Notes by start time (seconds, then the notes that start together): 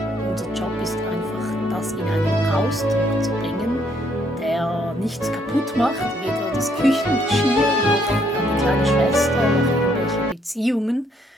Already playing: A1 A2 C#4 E5
0.06 C#4 A4
0.18 A3 C#4 E4 C#5
0.32 C#4 A4
0.38 B4
0.44 A1 A2 A3 D4 F#4 A4
0.57 B3 F#4
0.71 A3 D4 E4
0.83 B3 F#4
0.96 A3 D4
1.10 B3 F#4
1.22 A1 A2 A3 D4 F#4
1.34 B3 F#4
1.47 A3 D4
1.61 B3 F#4
1.73 A3 D4
1.87 B3 F#4
1.99 G#1 G#2 D3 B3 D4 E4 B4
2.12 E3 E4
2.25 D3 D4 E4 E5
2.39 E3 E4
2.51 D3 D4 D5
2.66 E3 E4
2.78 A1 A2 A3 C#4 E4 C#5
2.92 E3 E4
3.05 A3 C#4
3.19 E3 E4
3.31 A3 C#4 A4
3.45 E3 E4
3.59 E1 E2 G#3 B3 G#4 B4
3.72 E3 B3
3.85 G#3
3.99 E3 B3
4.12 G#3
4.26 E3 B3
4.39 E1 E2 G#3
4.66 A3
4.94 B3
5.20 A1 A2 E3 A3 C#4 A4 C#5
5.47 A1 A2 E3 A3 D4 D5
5.73 A1 A2 E3 A3 E4 E5
5.99 A1 A2 D3 B3 F#4 F#5
6.26 A1 A2 D3 B3 E4 E5
6.52 A1 A2 D3 B3 D4 D5
6.78 G#1 G#2 E3 B3 E4 G#4 E5
7.04 G#1 G#2 E3 B3 F#4 F#5
7.30 G#1 G#2 E3 B3 G#4 G#5
7.56 A1 A2 E3 C#4 A4 A5
7.82 A1 A2 E3 C#4 G#4 G#5
8.08 A1 A2 E3 G#3 C#4 G#4
8.34 C#2 E3 A3 C#4 A4
8.60 B3 B4
8.74 F#3
8.86 C#4 C#5
9.13 E1 E2 G#3 B3 D4 B4 D5
9.39 C#4 C#5
9.67 B3 B4
9.94 A1 A2 A3 C#4 A4 C#5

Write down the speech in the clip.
Unser Job ist einfach, das in einen Ausdruck zu bringen, der nichts kaputt macht, weder das Küchengeschirr noch äh, die kleine Schwester noch irgendwelche Beziehungen.